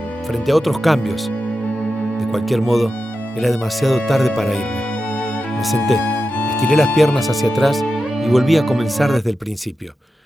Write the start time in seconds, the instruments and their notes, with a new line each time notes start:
Already playing: cello E2, violin D4 B4
0.07 viola B3
0.59 cello A2, viola A3, violin C#4 B4
1.63 violin A4
2.63 violin D5
2.88 violin F#5
3.14 violin E5
3.39 violin F#5
3.62 cello A2, violin C#5 E5
4.09 viola C#4
4.54 cello A2, violin B4 F#5
4.99 viola C#4, violin A4
5.43 cello A2, violin E4 G#5
5.88 viola C#4
6.30 cello A2, viola D4, violin F4 A5
6.75 viola D4
7.17 cello A2, violin A4 D5
7.62 viola D4
8.05 cello A2, violin D5
8.50 viola D4
8.93 cello A2, violin C#5